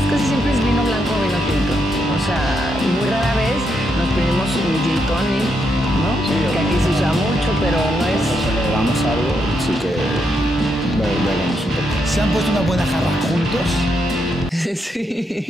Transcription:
Already playing: G1 G2 D3 G3
0.17 D2 G2 D3 G3, snare, open hi-hat, tambourine
0.39 G1 G2 D3 G3, kick, tambourine
0.61 G1 G2 D3 G3, kick, open hi-hat
0.85 tambourine
1.05 G1 G2 D3 G3, snare, open hi-hat, tambourine
1.28 G2 D3 G3, tambourine
1.40 snare
1.49 G1 G2 D3 G3, kick, open hi-hat, tambourine
1.71 G1, tambourine
1.92 D2 G2 D3 G3, snare, tambourine
2.13 G1 G2 D3 G3, mid tom
2.25 floor tom
2.36 C2 C3 G3 C4, kick, open hi-hat, crash
2.57 tambourine
2.79 C2 C3 G3 C4, snare, open hi-hat, tambourine
2.92 snare
3.01 C3 G3 C4, tambourine
3.14 snare
3.22 C2 C3 G3 C4, kick, open hi-hat, tambourine
3.45 C2, tambourine
3.66 C3 G3 C4, snare, open hi-hat, tambourine
3.70 G2
3.88 C2 C3 G3 C4, kick, tambourine
4.10 C2 C3 G3 C4, kick, open hi-hat
4.31 tambourine
4.52 C2 C3 G3 C4, snare, open hi-hat, tambourine
4.75 C3 G3 C4, tambourine
4.88 snare
4.96 C2 C3 G3, kick, open hi-hat, tambourine
5.00 C4
5.17 C2, tambourine
5.39 G2 C3 G3 C4, snare, open hi-hat, tambourine
5.62 C2 C3 G3 C4, kick, tambourine
5.83 G1 G2 D3 G3, kick, open hi-hat
6.27 G1 G2 D3 G3, snare, open hi-hat, tambourine
6.48 G2 D3 G3, tambourine
6.63 snare
6.71 G1 G2 D3 G3, kick, open hi-hat, tambourine
6.92 G1, tambourine
7.12 D2 G2, snare, open hi-hat, tambourine
7.18 D3 G3
7.35 C#2 G2 D3 G3, kick, tambourine
7.56 D1, kick, open hi-hat, tambourine
7.60 D2 A2 D3
7.78 tambourine
8.00 D1 D2 A2 D3, snare, open hi-hat, tambourine
8.22 D2 A2 D3, tambourine
8.34 snare
8.43 D1 D2 A2 D3, kick, snare, tambourine
8.64 D1, high tom, tambourine
8.87 A1 D2 A2 D3, mid tom, tambourine
8.97 mid tom
9.07 D1 D2 A2 D3, floor tom, tambourine
9.19 floor tom
9.29 D1 D2 A2 D3, kick, crash
9.51 F1 F2 C3 F3, crash
9.72 muted fingered electric bass stroke, muted distorted electric guitar stroke, snare, crash
9.93 D1 D2, crash
9.98 A2 D3
10.16 D2 D3 A3 D4, kick, crash
10.36 kick, crash
10.59 snare, crash
10.82 D1 D2 A2, crash
10.93 kick
11.04 D1 D2 A2 D3, kick, crash
11.25 F1 F2 C3 F3, crash
11.47 muted distorted electric guitar stroke, muted fingered electric bass stroke, snare, crash
11.68 D1 D2 A2 D3, crash
11.90 D2 D3 A3 D4, kick, crash
12.13 kick, crash
12.36 snare, crash
12.55 D1 D2 A2, crash
12.68 kick
12.78 F1 F2 C3 F3, kick, crash
12.99 G1 G2 D3 G3, crash
13.21 muted distorted electric guitar stroke, snare, tambourine, crash
13.43 F1 F2 C3 F3, crash
13.65 F2 F3 C4 F4, kick, crash
13.88 kick, crash
14.10 snare, tambourine, crash
14.31 F1 F2 C3, crash
14.42 kick

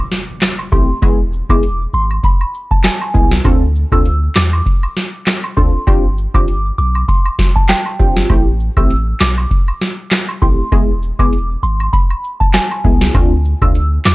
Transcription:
Already playing: impact
0.12 snare, cabasa
0.42 snare, clap, closed hi-hat
0.59 high woodblock
0.72 A1 A3 C4 E4 G4 C6, kick, cabasa
1.02 E1 G#3 B3 E4 G#4, kick, closed hi-hat, high woodblock
1.33 cabasa
1.49 E1 G#3 B3 E4 G#4 D6, kick, high woodblock
1.63 closed hi-hat
1.93 G#1 C6, cabasa
2.11 high woodblock
2.24 B5, kick, closed hi-hat
2.41 high woodblock
2.54 cabasa
2.71 A5, kick
2.84 G#5, snare, clap, closed hi-hat
3.01 high woodblock
3.14 C2 G#3 B3 E4 G#4, kick, cabasa
3.31 snare
3.44 D2 C4 D4 F4 A4, kick, closed hi-hat, high woodblock
3.75 cabasa
3.92 D2 C4 D4 F4 A4 E6, kick, high woodblock
4.05 closed hi-hat
4.35 E2 D6, snare, clap, cabasa
4.53 high woodblock
4.66 kick, closed hi-hat
4.83 high woodblock
4.97 snare, cabasa
5.27 snare, clap, closed hi-hat
5.44 high woodblock
5.57 D2 C4 D4 F4 A4 C6, kick, cabasa
5.87 G1 C4 D4 F4 G4, kick, closed hi-hat, high woodblock
6.18 cabasa
6.34 G1 C4 D4 F4 G4 D6, kick, high woodblock
6.48 closed hi-hat
6.78 B1 D6, cabasa
6.95 high woodblock
7.08 C6, kick, closed hi-hat
7.26 high woodblock
7.39 kick, snare, cabasa
7.56 A5, kick
7.69 G5, snare, clap, closed hi-hat
7.86 high woodblock
7.99 G1 C4 D4 F4 G4, kick, cabasa
8.16 snare
8.30 A1 A3 C4 E4 G4, kick, closed hi-hat, high woodblock
8.60 cabasa
8.77 A1 A3 C4 E4 G4 E6, kick, high woodblock
8.90 closed hi-hat
9.20 B1 D6, snare, clap, cabasa
9.38 high woodblock
9.51 kick, closed hi-hat
9.68 high woodblock
9.81 snare, cabasa
10.11 snare, clap, closed hi-hat
10.29 high woodblock
10.42 A1 A3 C4 E4 G4 C6, kick, cabasa
10.72 E1 G#3 B3 E4 G#4, kick, closed hi-hat, high woodblock
11.02 cabasa
11.19 E1 G#3 B3 E4 G#4 D6, kick, high woodblock
11.33 closed hi-hat
11.63 G#1 C6, cabasa
11.80 high woodblock
11.93 B5, kick, closed hi-hat
12.10 high woodblock
12.24 cabasa
12.40 A5, kick
12.54 G#5, snare, clap, closed hi-hat
12.71 high woodblock
12.84 C2 G#3 B3 E4 G#4, kick, cabasa
13.01 snare
13.14 D2 A3 C4 D4 F4, kick, closed hi-hat, high woodblock
13.45 cabasa
13.62 D2 A3 C4 D4 F4 E6, kick, high woodblock
13.75 closed hi-hat
14.05 E2 D6, snare, clap, cabasa

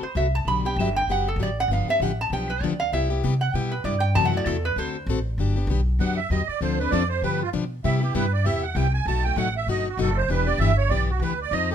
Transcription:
0.01 C5, muted upright bass stroke
0.15 C2 D3 A3 C4 F#4 A4 E5
0.35 A5
0.45 B1 D3 F#3 B3 D4 G4 B5
0.65 B3 D4 G4 G5
0.76 G1 D3 F#3 B3
0.80 D4 G4 E5
0.96 G5
1.07 F#1 D3 F#3 B3 D4 G4 F#5
1.28 A4
1.36 A1 D3 F#3 B3 D4
1.40 G4 D5
1.60 F#5
1.68 G1 D3 F3 B3 D4 G4
1.73 F5
1.87 B3 D4 G4 E5, muted upright bass stroke
2.00 A1 D3 F3 B3 D4 G4 F#5
2.21 A5
2.30 B1 D3 F3 B3 D4 G4 G5
2.50 B4
2.61 D2 D3 F3 B3 D4 G4 D5
2.80 F5
2.92 C2 C3 G3 B3 E4 G4 E5
3.10 B3 E4 G4
3.24 C3 G3 B3 E4 G4
3.41 F#5
3.54 B2 C3 G3 B3 E4 G4 G5
3.71 B4
3.84 G2 C3 G3 B3 E4 G4 D5
4.00 G5
4.15 F#2 C3 E3 A3 E4 F#4 A5
4.25 F#5
4.32 A3 E4 F#4
4.37 D5
4.45 E2 C3 E3 A3 E4 F#4 A4
4.65 B4
4.76 D2 D3 A3 C4 F#4 A4 C5
5.06 A1 D3 A3 C4 F#4 A4
5.38 G1 D3 F#3 B3 D4 G4
5.56 B3 D4 G4
5.67 B1 D3 F#3 B3 D4
5.71 G4
5.99 F#2 D3 F#3 B3 D4 G4 F#5
6.17 E5
6.30 E2 D3 F#3 B3 D4 G4 D#5
6.47 D5, muted upright bass stroke
6.61 D2 D3 F3 C4 D4 A4 C5
6.79 C4 D4 A4 B4
6.91 F2 D3 F3 C4 D4 A4 D5
7.09 C5
7.22 G2 D3 F3 B3 D4 G4 B4
7.42 F4
7.53 B2 D3 F3 B3 D4 G4
7.84 C3 G3 B3 E4 G4 E5
8.01 B3 E4 G4
8.14 G2 C3 G3 B3 E4 G4 B4
8.33 D5
8.44 E2 C3 G3 B3 E4 G4 E5
8.63 F#5
8.75 C2 C3 G3 B3 E4 G4 G5
8.93 G#5
9.06 B1 B2 F#3 A3 D#4 F#4 A5
9.24 A3 D#4 F#4 G5
9.36 A1 B2 F#3 A3 D#4 F#4 F#5
9.57 E5
9.67 G1 B2 F#3 A3 D#4 F#4 D#5
9.88 F#4
9.97 F#1 B2 F#3 A3 D#4 F#4 A4
10.17 C5
10.28 E1 E3 B3 D4 G4 B4
10.46 B3 D4 G4 D5
10.58 G1 E3 B3 D4 G4 E5
10.77 C#5
10.89 B1 E3 B3 D4 G4 D5
11.10 F#4
11.20 D2 E3 B3 D4 G4 B4
11.42 D5
11.51 F2 F3 C4 D#4 A4 D#5
11.71 G4 A4

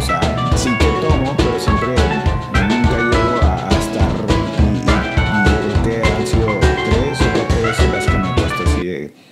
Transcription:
Already playing: C#3
0.08 E5, muted upright bass stroke, snare
0.22 D2 B2, kick, snare, hi-hat pedal
0.37 D5, muted upright bass stroke, snare
0.45 snare
0.52 A1 A2 B4, kick, snare
0.59 snare
0.66 C#5, snare
0.80 C#2 E3 A3 C#4 F#4, kick, snare, hi-hat pedal
0.95 C#4 F#4, snare
1.03 snare
1.09 F#1 E2, kick, snare
1.24 snare
1.38 A1 E3 A3 C#4 F#4, kick, snare, hi-hat pedal
1.52 C#4 F#4, muted upright bass stroke, snare
1.61 snare
1.68 A1 A2 C#5, kick, snare
1.75 snare
1.82 E5, muted upright bass stroke, snare
1.96 C#2 E3 A3 C#4 F#4 F#5, kick, snare, hi-hat pedal
2.11 C#4 F#4 A5, snare
2.19 snare
2.26 F#1 G#2, kick, snare
2.40 muted upright bass stroke, snare
2.54 A1 F#2 F#5 A5, kick, snare, hi-hat pedal
2.69 F#5 A5, snare
2.84 E1 E2 D5 F#5, kick, snare
2.91 snare
2.98 D5 F#5, snare
3.12 G#1 E3 G#3 C#4 E4 E5, kick, snare, hi-hat pedal
3.27 C#4 E4, muted upright bass stroke, snare
3.35 snare
3.42 D2 B2, kick, snare
3.56 muted upright bass stroke, snare
3.70 E1 E3 G#3 C#4 E4, kick, snare, hi-hat pedal
3.84 C#4 E4, muted upright bass stroke, snare
3.93 snare
3.99 E1 E2, kick, snare
4.08 snare
4.15 snare
4.28 G#1 E3 G#3 C#4 E4, kick, snare, hi-hat pedal
4.43 C#4 E4, snare
4.52 snare
4.57 D2 B2, kick, snare
4.74 muted upright bass stroke, snare
4.86 B1 E3 G#3 C#4 E4 E5 G5, kick, snare, hi-hat pedal
5.01 C#4 E4 E5 G5, muted upright bass stroke, snare
5.10 snare
5.17 A1 A2 A4 F#5, kick, snare
5.25 snare
5.31 A4 F#5, muted upright bass stroke, snare
5.45 C#2 E3 A3 C#4 F#4 E5, kick, snare, hi-hat pedal
5.60 C#4 F#4, muted upright bass stroke, snare
5.68 snare
5.75 F#1 E2, kick, snare
5.90 snare
6.03 A1 E3 A3 C#4 F#4 C6, kick, snare, hi-hat pedal
6.18 C#4 F#4, muted upright bass stroke, snare
6.26 snare
6.33 A1 A2, kick, snare
6.40 snare
6.48 C6, muted upright bass stroke, snare
6.61 C#2 E3 A3 C#4 F#4 G5, kick, snare, hi-hat pedal
6.75 C#4 F#4 C6, muted upright bass stroke, snare
6.84 snare
6.91 F#1 E2 A5, kick, snare
7.07 G5
7.19 A1 E3 A3 C#4 F#4 C5, kick, snare, hi-hat pedal
7.34 C#4 F#4 C#5, muted upright bass stroke, snare
7.50 A1 A2, kick, snare, crash
7.57 snare
7.64 F#5, muted upright bass stroke, snare
7.78 C#2 E3 A3 C#4 F#4 E5, kick, snare, hi-hat pedal
7.93 C#4 F#4 F#5, muted upright bass stroke, snare
8.02 snare
8.07 F#1 B2 E5, kick, snare
8.22 C#5, muted upright bass stroke, snare
8.36 E2 C#3 B4, kick, snare, hi-hat pedal
8.50 D5, snare
8.59 snare
8.66 D2 D3, kick, snare
8.74 snare

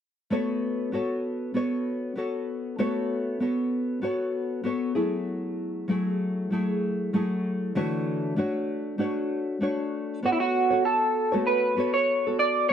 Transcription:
0.30 A3 B3 F#4 A4 C#5
0.92 B3 F#4 A4 C#5
1.54 B3 F#4 A4 C#5
2.15 B3 F#4 A4 C#5
2.78 A3 B3 F#4 A4 C#5
3.40 B3 F#4 A4 C#5
4.02 B3 F#4 A4 C#5
4.64 B3 F#4 A4 C#5
4.95 F#3 A3 E4 G#4
5.88 F#3 A3 E4 G#4
6.50 F#3 A3 E4 G#4
7.13 F#3 A3 E4 G#4
7.75 D3 E3 A3 D4 F#4 C#5
8.36 A3 D4 F#4 C#5
8.98 A3 D4 F#4 C#5
9.61 A3 D4 F#4 C#5
10.23 B3 F#4 A4 C#5
10.32 E4
10.40 F#4
10.70 F#4 A4 C#5
10.85 A4
11.32 A3 B3 F#4 A4 C#5
11.47 B4
11.76 B3 F#4 A4 C#5
11.94 C#5
12.27 F#4 A4
12.39 D5
12.69 C#5

